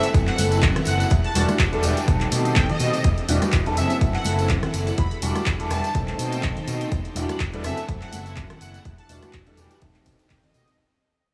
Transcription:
Already playing: E4 A4 F#5
0.03 closed hi-hat, tambourine
0.13 F#2 E3 A3 C4 A4, kick, closed hi-hat, tambourine
0.27 F#5, clap, closed hi-hat
0.38 F#1, open hi-hat, tambourine, high conga
0.52 closed hi-hat, tambourine
0.62 F#2, kick, clap, closed hi-hat, tambourine
0.76 cross-stick, closed hi-hat, low conga
0.85 F#1 F#5, open hi-hat, tambourine
1.00 closed hi-hat, tambourine
1.10 E2 D4 G4, kick, closed hi-hat, tambourine
1.24 A5, closed hi-hat
1.35 E1 E3 G3 D4 F#4, open hi-hat, tambourine, high conga
1.48 muted fingered electric bass stroke, cross-stick, closed hi-hat, tambourine, high conga
1.59 E2, kick, clap, closed hi-hat, tambourine
1.72 E3 G3 D4 A4, closed hi-hat
1.83 E1 E3 G3 D4 G4, open hi-hat, tambourine
1.97 closed hi-hat, tambourine
2.07 B1 D#3 A3 C4 A4 D#5, kick, closed hi-hat, tambourine
2.21 clap, closed hi-hat, high conga
2.32 B2, open hi-hat, tambourine
2.45 closed hi-hat, tambourine
2.56 B1 G5, kick, clap, closed hi-hat
2.69 D#5, closed hi-hat, low conga
2.79 B2, open hi-hat, tambourine
2.94 closed hi-hat, tambourine
3.04 E2 D4 G4 F#5, kick, closed hi-hat
3.18 closed hi-hat
3.28 E1 E3 G3 D4 F#4, open hi-hat, tambourine, high conga
3.42 muted fingered electric bass stroke, cross-stick, closed hi-hat, tambourine, high conga
3.52 E2, kick, clap, closed hi-hat, tambourine
3.66 E3 G3 D4 A4, closed hi-hat
3.77 F#1 E3 A3 C4 E4 A4 E5, open hi-hat, tambourine
3.90 closed hi-hat, tambourine
4.00 F#2 E3 A3 C4 A4, kick, closed hi-hat, tambourine
4.14 F#5, clap, closed hi-hat
4.24 F#1, open hi-hat, tambourine, high conga
4.39 closed hi-hat, tambourine
4.49 F#2, kick, clap, closed hi-hat
4.63 cross-stick, closed hi-hat, low conga
4.74 F#1, open hi-hat, tambourine
4.87 closed hi-hat, tambourine
4.98 E2 D4 G4 B5, kick, closed hi-hat, tambourine
5.11 closed hi-hat
5.22 E1 E3 G3 D4 F#4, open hi-hat, tambourine, high conga
5.35 muted fingered electric bass stroke, cross-stick, closed hi-hat, tambourine, high conga
5.46 E2, kick, clap, closed hi-hat
5.60 E3 G3 D4 A4, closed hi-hat
5.70 E1 E3 G3 D4 G4 A5, cross-stick, open hi-hat, tambourine
5.84 closed hi-hat, tambourine
5.94 B1 D#3 A3 C4 D#4 A4 C5 G5, kick, closed hi-hat, tambourine
6.08 clap, closed hi-hat, high conga
6.19 B2, open hi-hat, tambourine
6.32 closed hi-hat, tambourine
6.43 B1, kick, clap, closed hi-hat
6.57 closed hi-hat, low conga
6.68 B2, open hi-hat, tambourine
6.81 closed hi-hat, tambourine
6.92 E2 D4 G4 F#5, kick, closed hi-hat, tambourine
7.05 closed hi-hat
7.15 E1 E3 G3 D4 F#4, open hi-hat, tambourine, high conga
7.29 muted fingered electric bass stroke, cross-stick, closed hi-hat, tambourine, high conga
7.40 E2, kick, clap, closed hi-hat, tambourine
7.53 E3 G3 D4 A4, closed hi-hat
7.64 F#1 E3 A3 C4 E4 A4 E5, cross-stick, open hi-hat, tambourine
7.77 closed hi-hat, tambourine
7.88 F#2 E3 A3 C4 A4, kick, closed hi-hat, tambourine
8.01 F#5, clap, closed hi-hat
8.13 F#1, open hi-hat, tambourine, high conga
8.26 closed hi-hat, tambourine
8.36 F#2, kick, clap, closed hi-hat, tambourine
8.50 cross-stick, closed hi-hat, low conga
8.61 F#1 F#5, open hi-hat, tambourine
8.74 closed hi-hat, tambourine
8.85 E2 D4 G4, kick, closed hi-hat, tambourine
8.98 A5, closed hi-hat
9.09 E1 E3 G3 D4 F#4, open hi-hat, tambourine, high conga
9.22 muted fingered electric bass stroke, cross-stick, closed hi-hat, tambourine, high conga
9.33 E2, kick, clap, closed hi-hat
9.47 E3 G3 D4 A4, closed hi-hat
9.57 E1 E3 G3 D4 G4, open hi-hat, tambourine
9.71 closed hi-hat, tambourine
9.82 B1 D#3 A3 C4 A4 D#5, kick, closed hi-hat, tambourine
9.94 clap, closed hi-hat, high conga
10.06 B2, kick, open hi-hat, tambourine
10.19 muted fingered electric bass stroke, closed hi-hat, tambourine
10.30 B1 G5, kick, clap, closed hi-hat
10.43 D#5, closed hi-hat, low conga
10.54 B2, open hi-hat, tambourine
10.68 closed hi-hat, tambourine

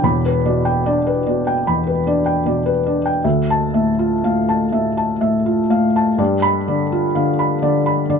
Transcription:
Already playing: D4 G5
0.03 E1 E2 B5
0.25 B4
0.45 B2 D5
0.65 G5
0.86 D4 D5
1.07 B4
1.26 B2 D5
1.47 G5
1.67 E2 B5
1.87 B4
2.07 D4 D5
2.26 G5
2.46 B2 D5
2.66 B4
2.86 D4 D5
3.06 G5
3.24 D2 E5
3.50 A5
3.74 A2 E5
3.99 F4
4.24 A2 F5
4.49 A5
4.72 A2 E5
4.97 A5
5.21 A2 E5
5.46 F4
5.70 A2 F5
5.96 A5
6.18 G2 D5
6.42 B5
6.68 D3 D5
6.92 F4
7.15 D3 F5
7.39 B5
7.62 D3 D5
7.86 B5
8.10 D3 D5

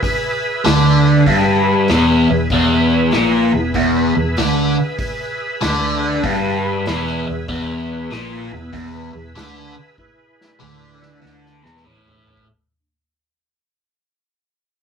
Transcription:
0.02 G#4 B4 E5, kick, open hi-hat
0.64 D2 D3, snare, open hi-hat
1.26 G1 G2, kick, open hi-hat
1.88 E1 E2, snare, open hi-hat
2.30 E1 E2
2.50 E1 E2 A4 C5 F5, kick, open hi-hat
2.74 G#4 B4 E5
3.11 A#1 A#2, snare, open hi-hat
3.52 E1 E2
3.74 E1 E2, kick, open hi-hat
4.15 E1 E2
4.37 D2 D3, snare, open hi-hat
4.98 G#4 B4 E5, kick, open hi-hat
5.61 D2 D3, snare, open hi-hat
6.24 G1 G2, kick, open hi-hat
6.86 E1 E2, snare, open hi-hat
7.07 snare
7.27 E1 E2
7.48 E1 E2 G#4 B4 E5, kick, open hi-hat
8.11 A#1 A#2, snare, open hi-hat
8.51 E1 E2
8.72 E1 E2, kick, open hi-hat
9.13 E1 E2
9.35 D2 D3, snare, open hi-hat
9.98 E4 G#4 B4, kick
10.41 snare
10.60 D2 D3, mid tom
11.03 snare
11.21 D2 D3
11.26 snare
11.46 snare
11.62 E1 E2, snare
11.77 snare
11.84 A1 A2, floor tom
12.08 floor tom
12.27 floor tom
12.37 kick

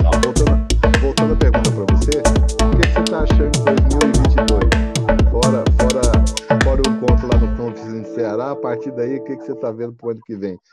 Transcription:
Already playing: E4 A4 D5
0.13 A1 A3, cabasa, low woodblock
0.23 cross-stick, closed hi-hat
0.36 A1, mid tom, cabasa
0.47 A3 G5, kick
0.70 A1, closed hi-hat
0.83 A1 A3, kick, cross-stick, low woodblock
0.94 finger snap, kick, cross-stick
1.18 A3, closed hi-hat, mid tom
1.31 E1
1.41 A1, kick
1.54 A1 A3, low woodblock
1.65 closed hi-hat, mid tom, cabasa
1.88 A3, kick
2.02 A1, cabasa
2.12 closed hi-hat
2.25 A1 A3, cabasa, low woodblock
2.36 kick
2.49 cabasa
2.59 A1 A3, closed hi-hat
2.72 A1, mid tom
2.83 finger snap, kick
2.96 A3, low woodblock
3.07 closed hi-hat
3.20 E1
3.30 A1 A3, kick
3.43 A1
3.54 closed hi-hat, mid tom, cabasa
3.67 A3, low woodblock
3.77 kick
3.90 A1, cabasa
4.01 A3, cross-stick, closed hi-hat
4.12 A1 A5, mid tom, cabasa
4.25 kick
4.38 A3, low woodblock
4.48 A1, closed hi-hat
4.61 A1, kick, cross-stick
4.72 A3, finger snap, kick, cross-stick
4.96 closed hi-hat, mid tom
5.09 E1 A3, low woodblock
5.19 A1, kick
5.32 A1
5.43 A3, closed hi-hat, mid tom, cabasa
5.66 kick
5.79 A1 A3, cabasa, low woodblock
5.90 closed hi-hat
6.03 A1, cabasa
6.14 A3, kick
6.27 cabasa
6.37 closed hi-hat
6.50 A3, mid tom, low woodblock
6.61 finger snap, kick
6.74 E1
6.84 A3, closed hi-hat
7.08 A1 A3 E4, kick
7.16 A4
7.23 D5
7.30 A1 A3 G5, kick

